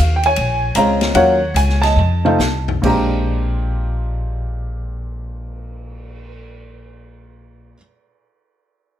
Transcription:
Already playing: F#4 F5
0.00 D#2
0.16 G5
0.23 C#5 G#5, ride
0.36 A#1, ride
0.75 C#2 G#3 C4 C#4 F4 A#5, hi-hat pedal, ride
1.01 snare, ride
1.15 D#2 F#3 A#3 C#4 F4 C#5 F#5, ride
1.54 C#2 G#5, hi-hat pedal, ride
1.69 snare
1.82 D#5 A5, snare, ride
1.96 F2, mid tom
2.25 A3 C4 D#4 F4, mid tom
2.39 C2, snare, hi-hat pedal
2.68 floor tom
2.82 A#1 A#2 G#3 C4 D4 G4, kick, crash
2.86 A#5
3.13 cymbal swell

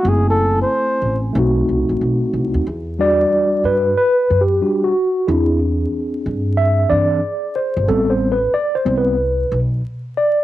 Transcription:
0.00 A3 F#4
0.04 F#1 C4 E4
0.08 G#4 G#5
0.30 A4
0.62 C5
1.02 A1
1.33 B1 A3 C4 D#4
1.39 F#4
1.69 C2
1.89 A1
2.01 B1
2.33 C2
2.54 D#2
2.67 E2
2.99 G3 D4 F#4 D5
3.64 G2 B4
3.97 B4
4.30 F#2
4.41 G4
4.61 G3 D4 F#4
4.84 F#4
5.28 E2 C4 D4 E4 G#4
6.26 G2
6.57 E5
6.89 G2 E3 C4 D4 D5
7.56 C5
7.77 G1
7.88 A1 G3 B3 C4 A4
8.10 C5
8.32 B4
8.54 D5
8.75 C5
8.85 C2 G3 B3 C4
8.98 B4
9.52 B1
10.17 D5

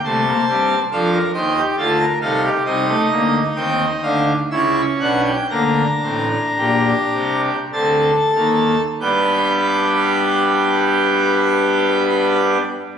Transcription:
0.04 C2 C3 A3 C5 A5
0.26 A#3
0.48 G2 G3 C4
0.92 F2 F3 D4 A4 F5
1.13 A#4
1.34 D#2 D#3 D#4 C5 G5
1.57 G4
1.78 D2 D3 F4 A4 A5
2.00 A#4
2.21 C2 C3 D#4 A4 F5
2.44 G4
2.65 C2 C3 C4 D#4 D#5
2.88 A3
3.11 D2 D3 A#3
3.56 D#2 D#3 C4 G5
4.02 D2 D3 D4 F5
4.51 C#2 C#3 C#4 E4 E5
5.00 B1 B2 D4 F#5
5.24 G5
5.50 D2 D3 A#3 D4 A#5
6.03 A1 A2 C4
6.30 D4
6.58 A#1 A#2 G4
7.13 C2 C3
7.73 D2 D3 C4 A4 A5
8.35 D#2 D#3 A#3
9.00 G2 G3 B3 D4 G4 B4 G5

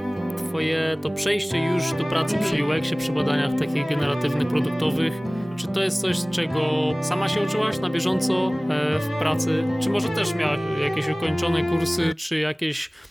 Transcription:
Already playing: G2 G3 B3
0.16 F3
0.61 D3
1.07 G3
1.51 C3 E4
1.91 E3 D4
2.32 G3 E4
2.52 D4
2.73 C4
2.77 E3
3.19 G3
3.60 E3
3.77 E4
3.98 B2 D4
4.39 F3 B3
4.60 D4
4.81 G3 C4
5.02 B3
5.21 A3
5.25 F3
5.42 F3
5.62 G3
5.67 G3
6.09 F3
6.46 C3 E4
6.69 C4
6.89 E3 D4
7.31 G3
7.70 E3 C4
8.12 G3
8.52 E3
8.92 A2 D4
9.29 E3 C4
9.69 A3
10.05 E3 A4
10.25 F4
10.43 A3 G4
10.85 E3
11.23 F2 F4
11.62 A3
11.99 F3 A4

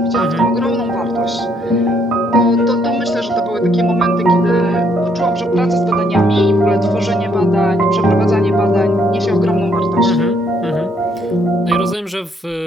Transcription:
Already playing: D#2 A#2 A#3 A#4 F5 G5 A#5
0.14 D#6
0.39 A#2 A#5
0.64 A#4
0.89 G5
1.05 A#3
1.15 F5
1.39 G5
1.62 A#4
1.70 A#2
1.87 G5
2.11 D#6
2.33 A#2 A#5
2.58 A#4
2.84 F5
2.98 A#3
3.07 D#5
3.30 F5
3.54 A#4
3.62 F3
3.78 F5
4.01 D6
4.25 F3 A#5
4.48 A#4
4.73 F5
4.89 A#3
4.96 D#5
5.19 F5
5.45 A#4
5.52 F3
5.70 F5
5.92 D6
6.14 G#2 G5
6.37 G4
6.60 F5
6.76 G3
6.84 D#5
7.08 F5
7.32 G4
7.39 F3
7.56 F5
7.80 C6
8.04 G#2 G5
8.28 G4
8.53 F5
8.68 G3
8.75 D#5
8.98 F5
9.23 G4
9.31 F3
9.47 F5
9.72 C6
9.97 A#2 A#5
10.19 A#4
10.47 F5
10.64 A#3
10.72 D#5
10.97 F5
11.21 A#4
11.31 F3
11.46 F5
11.72 D6

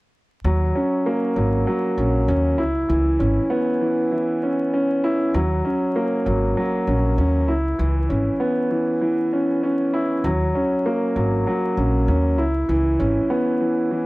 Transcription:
0.44 D#2 F#3
0.75 C#4
1.06 A#3
1.36 G#1 F#3
1.67 F#3
1.98 A#1 C#4
2.28 D#2 C#4
2.58 C#2 E4
2.89 C#2 E3
3.19 G#1 C#4
3.50 B3
3.81 E3
4.12 E3
4.43 C#4
4.74 C#4
5.04 E4
5.34 D#2 F#3
5.65 C#4
5.96 A#3
6.26 G#1 F#3
6.57 F#3
6.87 A#1 C#4
7.18 D#2 C#4
7.48 C#2 E4
7.78 C#2 E3
8.09 G#1 C#4
8.40 B3
8.71 E3
9.01 E3
9.33 C#4
9.63 C#4
9.94 E4
10.24 D#2 F#3
10.55 C#4
10.86 A#3
11.16 G#1 F#3
11.47 F#3
11.77 A#1 C#4
12.08 D#2 C#4
12.38 C#2 E4
12.68 C#2 E3
12.99 G#1 C#4
13.30 B3
13.60 E3
13.91 E3

